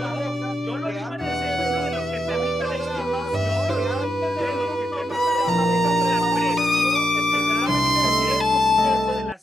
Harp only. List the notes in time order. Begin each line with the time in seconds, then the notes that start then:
Already playing: B2 B3
0.10 D4 G4 D5
0.84 D4 G4 D5
1.20 E2
1.58 E4 G4 B4
2.27 E4 G4 B4
2.95 E4 G4
3.00 B4
3.32 G2
3.68 E4 G4 B4
4.39 E4 G4 B4
5.10 E4 G4 B4
5.47 A#1
5.84 D4 G4 D5
6.57 D4 G4 D5
7.32 D4 G4 D5
7.68 C2
8.04 A3 A4 D#5
8.78 A3 A4 D#5